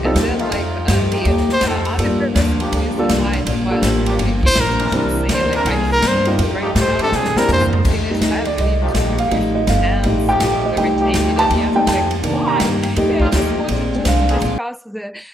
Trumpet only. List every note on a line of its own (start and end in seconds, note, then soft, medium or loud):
1.53 1.69 C5 loud
1.68 2.02 A4 medium
4.46 4.62 C5 loud
4.60 4.95 A#4 loud
5.34 5.54 C5 medium
5.56 5.73 A#4 medium
5.71 5.92 G#4 medium
5.92 6.09 A#4 loud
6.08 6.29 C5 medium
6.81 7.00 C5 medium
7.02 7.17 A4 loud
7.16 7.39 G#4 medium
7.38 7.49 A#4 medium
7.52 7.65 C5 medium